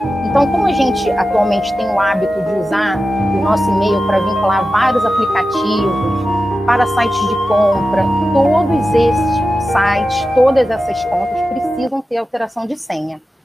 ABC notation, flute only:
X:1
M:3/4
L:1/16
Q:1/4=62
K:Cphr
V:1 name="Flute"
g4 f4 e4 | g2 b2 c'3 d' e'3 c' | d'2 b z c'3 d' b3 f | a4 g4 f4 |]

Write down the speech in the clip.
Então, como a gente atualmente tem o hábito de usar o nosso e-mail para vincular vários aplicativos, para sites de compra, todos esses sites, todas essas contas precisam ter alteração de senha.